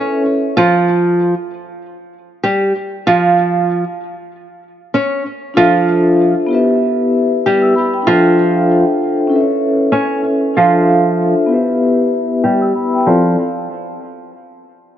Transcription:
Already playing: C#4 E4 A4 C#5 E5
0.57 F3 F4
2.43 G3 G4
3.07 F3 F4
4.94 C#4 C#5
5.54 F3 D4 F4 A4 C5
5.58 E5
6.47 B3 E4
6.51 G4 B4
6.55 E5
7.46 G3 G4
7.62 E6
7.75 B5
7.94 G5
8.02 D4 F4
8.06 F3 F4 A4 C5
8.11 E5
9.27 C#4 E4
9.31 A4 B4
9.35 E5
9.40 C#5
9.92 C#4 C#5
10.54 F3 D4 F4 A4 C5
10.58 E5
11.46 B3 E4
11.50 G4 B4
11.55 E5
12.44 G3 G4
12.62 E6
12.76 B5
12.94 G5
13.06 F3 C4 E4 F4 A4 D5

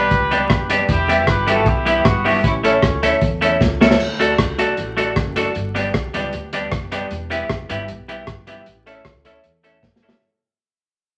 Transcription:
Already playing: B1 G4 B4
0.11 C#2, kick, closed hi-hat
0.31 G3 B3 D4 G4 B4 D5, closed hi-hat
0.50 F#1, muted clean electric guitar stroke, kick, cross-stick, closed hi-hat
0.70 G3 B3 D4 G4 B4 D5, closed hi-hat
0.89 E1 E4 G4, kick, closed hi-hat
1.08 G3 B3 E4 G4 B4 E5, closed hi-hat
1.27 G1 G4 B4, kick, cross-stick, closed hi-hat
1.47 G3 B3 E4 F#4 G4 A4 B4 E5, closed hi-hat
1.66 B1 E4 G4, kick, closed hi-hat
1.85 G3 B3 E4 G4 B4 E5, closed hi-hat
2.05 G1 B3 F#4, kick, cross-stick, closed hi-hat
2.25 G3 B3 D4 E4 F#4 G4 B4 E5, open hi-hat
2.44 A1 C#4 E4, kick, closed hi-hat
2.63 A3 C#4 E4 A4 C#5 E5, closed hi-hat
2.82 C#2, kick, cross-stick, closed hi-hat
3.02 D2 A3 C#4 E4 A4 C#5 E5, closed hi-hat
3.21 E2, kick, closed hi-hat
3.41 A3 C#4 E4 A4 C#5 E5, closed hi-hat
3.60 C#2, muted clean electric guitar stroke, kick, snare
3.81 A3 C#4 E4 A4 C#5 E5, snare
3.91 snare
4.00 D2, crash
4.19 A3 D4 F#4 A4 D5, closed hi-hat
4.38 C#2 A4 D5, kick, cross-stick, closed hi-hat
4.58 B1 A3 D4 F#4 A4 D5, closed hi-hat
4.76 A1, muted clean electric guitar stroke, closed hi-hat
4.97 A3 D4 F#4 A4 D5, closed hi-hat
5.16 F#1, kick, cross-stick, closed hi-hat
5.36 A3 D4 F#4 A4 D5, closed hi-hat
5.55 G1, closed hi-hat
5.75 G3 B3 D4 G4 B4 D5, closed hi-hat
5.94 B1 B4 D5, kick, cross-stick, closed hi-hat
6.14 C#2 G3 B3 D4 G4 B4 D5, closed hi-hat
6.32 D2, muted clean electric guitar stroke, closed hi-hat
6.53 G3 B3 D4 G4 B4 D5, closed hi-hat
6.72 F#1, kick, cross-stick, closed hi-hat
6.92 G3 B3 D4 G4 B4 D5, closed hi-hat
7.11 E1, closed hi-hat
7.30 G3 B3 E4 G4 B4 E5, closed hi-hat
7.49 F#1 B4 E5, kick, cross-stick, closed hi-hat
7.69 G1 G3 B3 E4 G4 B4 E5, closed hi-hat
7.88 B1, muted clean electric guitar stroke, closed hi-hat
8.08 G3 B3 E4 G4 B4 E5, closed hi-hat
8.27 G1, kick, cross-stick, closed hi-hat
8.47 G3 B3 E4 G4 B4 E5, closed hi-hat
8.66 A1, closed hi-hat
8.86 A3 C#4 E4 A4 C#5 E5, closed hi-hat
9.05 C#2 C#5 E5, kick, cross-stick, closed hi-hat
9.24 D2 A3 C#4 E4 A4 C#5 E5, closed hi-hat
9.44 E2, muted clean electric guitar stroke, closed hi-hat
9.63 A3 C#4 E4 A4 C#5 E5, closed hi-hat
9.83 G1, kick, snare
9.96 snare
10.02 A3 C#4 E4 A4 C#5 E5
10.09 snare

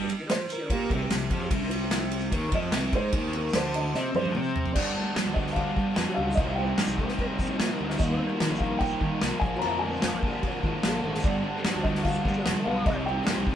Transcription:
Already playing: D#5
0.10 ride
0.30 C5, snare, ride
0.50 A#4, ride
0.70 A#2 A#3 G4, kick, ride
0.90 C2 C3 G4, kick, ride
1.10 C2 C3, snare, ride
1.30 F2 F3, kick, ride
1.50 C2 C3, kick, ride
1.71 ride
1.91 snare, ride
2.11 ride
2.31 D#2 D#3, kick, ride
2.52 F2 F3 D#5, kick, ride
2.72 C2 C3, snare, ride
2.93 G#2 G#3 C5, kick, ride
3.13 D#2 D#3, kick, ride
3.33 A#4, ride
3.53 D2 D3 C5, snare, ride
3.74 D#5, ride
3.94 C3 C4 D#5, snare
4.15 G2 G3 C5, high tom
4.25 high tom
4.35 C3 C4, mid tom
4.56 floor tom
4.66 floor tom
4.72 G2 D3 G3 D5, kick, crash
4.77 B3 D4
4.95 G2 D3 G3 B3 D4
5.15 G2 D3 G3 B3 D4, snare, crash
5.26 D2
5.34 G2 D3 G3 B3 D4 D#5, kick
5.47 snare
5.53 G2 D3 G3 B3 D4 F5, kick, crash
5.76 G2 D3 G3 B3 D4, kick
5.96 F2 G2 D3 G3 B3 D4, snare, crash
6.14 C#2 G2 D3 G3 B3 D4 F5
6.35 C2 C3 G3 C4 D#4 D#5, kick, crash
6.50 F5
6.55 C3 G3 C4 D#4 G5
6.78 G2 C3 G3 C4 D#4, snare, crash
6.88 C2
6.98 C3 G3 C4 D#4, kick
7.08 snare
7.19 C3 G3 C4 D#4, kick, crash
7.39 A#1 C3 G3 C4 D#4, kick
7.59 A#2 C3 G3 C4 D#4, snare, crash
7.80 D2 C3 G3 C4 D#4
7.90 snare
7.98 D#2 D#3 G3 A#3 D#4 D#5, kick, crash
8.20 D#3 G3 A#3 D#4
8.40 D#3 G3 A#3 D#4, snare, crash
8.51 A#1
8.58 D#3 G3 A#3 D#4 F5, kick
8.79 D#3 G3 A#3 D#4 G5, kick, crash
9.01 D#3 G3 A#3 D#4, kick
9.21 C2 D#3 G3 A#3 D#4, snare, crash
9.40 A#1 A#2 D3 F3 A#3 D4 G#5, kick
9.59 A#2 D3 F3 A#3 D4 A#5, crash
9.63 F2
9.79 A#2 D3 F3 A#3 D4 G#5
10.01 F2 A#2 D3 F3 A#3 D4, snare, crash
10.13 A#1
10.21 A#2 D3 F3 A#3 D4, kick
10.42 A#2 D3 F3 A#3 D4, kick, crash
10.62 G#1 A#2 D3 F3 A#3 D4, kick
10.83 A#1 A#2 D3 F3 A#3 D4, snare, crash
11.03 G#1 A#2 D3 F3 A#3 D4
11.14 snare
11.23 G1 G2 D3 G3 B3 D4 D5, kick, crash
11.43 G2 D3 G3 B3 D4
11.63 G2 D3 G3 B3 D4, snare, crash
11.75 D2
11.83 G2 D3 G3 B3 D4 D#5, kick
11.95 snare
12.03 G2 D3 G3 B3 D4 F5, kick, crash
12.24 G2 D3 G3 B3 D4, kick
12.44 F1 G2 D3 G3 B3 D4, snare, crash
12.65 B1 G2 D3 G3 B3 D4 F5
12.85 C2 C3 G3 C4 D#4 D#5, kick, crash
13.06 C3 G3 C4 D#4 G5
13.25 G2 C3 G3 C4 D#4, snare, crash
13.37 C2
13.47 C3 G3 C4 D#4, kick

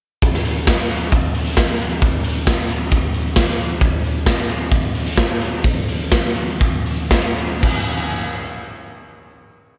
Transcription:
0.22 kick, closed hi-hat
0.34 snare
0.45 closed hi-hat
0.67 kick, snare, closed hi-hat
0.90 closed hi-hat
1.12 kick, closed hi-hat
1.35 closed hi-hat
1.46 closed hi-hat
1.57 kick, snare, closed hi-hat
1.79 closed hi-hat
2.02 kick, closed hi-hat
2.24 closed hi-hat
2.47 kick, snare, closed hi-hat
2.69 closed hi-hat
2.91 kick, closed hi-hat
3.14 closed hi-hat
3.36 kick, snare, closed hi-hat
3.59 closed hi-hat
3.81 kick, closed hi-hat
4.04 closed hi-hat
4.26 kick, snare, closed hi-hat
4.49 closed hi-hat
4.72 kick, closed hi-hat
4.95 closed hi-hat
5.06 closed hi-hat
5.17 kick, snare, closed hi-hat
5.41 closed hi-hat
5.64 kick, closed hi-hat
5.88 closed hi-hat
6.12 kick, snare, closed hi-hat
6.36 closed hi-hat
6.61 kick, closed hi-hat
6.86 closed hi-hat
7.11 kick, snare, closed hi-hat
7.37 closed hi-hat
7.63 kick, crash

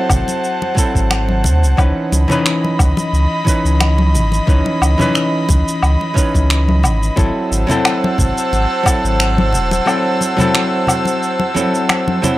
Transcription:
Already playing: F#3 C4 E4 A4 C5 F#5 A5
0.10 G#1, kick, low conga, low woodblock, shaker
0.28 muted conga, shaker
0.44 shaker
0.62 muted conga
0.75 F#3 C4 E4, kick, shaker
0.79 A4
0.95 G#1, kick, shaker
1.10 finger snap, muted conga, low woodblock, shaker
1.29 high conga
1.44 D#2, muted conga, low conga, shaker
1.63 C2, shaker
1.77 C#2 E3 C#4 D#4 B4 D#5 B5, kick, muted conga, low woodblock, shaker
2.12 C#2, muted conga, shaker
2.28 E3 C#4 D#4, low conga, shaker
2.32 B4
2.46 finger snap, shaker
2.64 muted conga
2.79 C#2, kick, low conga, low woodblock, shaker
2.97 muted conga, shaker
3.13 C#2, shaker
3.45 E3 C#4 D#4, kick, muted conga, shaker
3.49 B4
3.65 C#2, shaker
3.81 finger snap, muted conga, low woodblock, shaker
3.98 high conga
4.14 G#1, low conga, shaker
4.32 muted conga, shaker
4.47 C#2 E3 C#4 D#4 B4, kick, shaker
4.66 muted conga
4.81 C#2, low woodblock, shaker
4.98 E3 C#4 D#4, high conga, low conga, shaker
5.02 B4
5.15 finger snap, muted conga, shaker
5.49 C#2, kick, muted conga, low conga, shaker
5.68 shaker
5.83 C#2, low woodblock, shaker
6.01 muted conga
6.14 E3 C#4 D#4, kick, shaker
6.18 B4
6.34 C#2, kick, muted conga, shaker
6.50 finger snap, shaker
6.68 high conga
6.83 G#1, muted conga, low conga, low woodblock, shaker
7.03 shaker
7.16 G#1 F#3 C4 E4 A4 C5 F#5 A5 E6, kick, muted conga, shaker
7.51 G#1, shaker
7.67 F#3 C4 E4, muted conga, low conga, shaker
7.71 A4
7.85 finger snap, low woodblock, shaker
8.04 muted conga
8.18 G#1, kick, low conga, shaker
8.38 shaker
8.52 G#1, muted conga, shaker
8.83 F#3 C4 E4, kick, muted conga, low woodblock, shaker
8.88 A4
9.04 G#1, shaker
9.20 finger snap, shaker
9.38 muted conga, high conga
9.53 D#1, low conga, shaker
9.71 muted conga, shaker
9.86 F#3 C4 E4 A4, low woodblock, shaker
10.21 muted conga, shaker
10.37 F#3 C4 E4, high conga, low conga, shaker
10.41 A4
10.55 finger snap, muted conga, shaker
10.87 low conga, low woodblock, shaker
11.05 muted conga, shaker
11.23 shaker
11.40 muted conga
11.54 F#3 C4 E4 A4, high conga, shaker
11.75 shaker
11.89 finger snap, muted conga, low woodblock, shaker
12.08 high conga
12.22 F#3 C4 E4 C5, muted conga, low conga, shaker

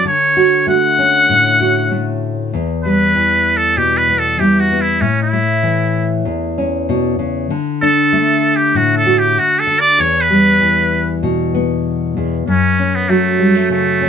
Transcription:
0.05 D3 C#5
0.37 F#4
0.67 A3 F#4 F#5
0.99 C#4
1.29 A2
1.60 F#4
1.91 A3
2.53 E2
2.84 G3 B4
3.15 E3
3.57 A4
3.77 B2 G4
3.97 B4
4.09 B3
4.18 A4
4.39 E3 G3 G4
4.60 F#4
4.72 B3
4.81 E4
5.01 A2 C#4
5.23 E4
5.33 A3
5.63 E3
6.25 E2
6.58 C#4
6.89 B2
7.19 C#3
7.50 D3
7.81 D4 A4
8.13 A3
8.56 G4
8.74 A2 F#4
8.97 A4
9.06 F#4
9.18 G4
9.39 F#4
9.59 A4
9.67 D3
9.80 D5
9.99 E2 C#5
10.21 B4
10.30 G3
10.60 E3
11.23 B2
11.54 B3
12.17 E2
12.47 F#2 C#4
12.79 C#4
12.95 B3
13.09 F#3 A3 F#4
13.40 G3
13.55 A3
13.70 C#3 A3
14.02 C#4

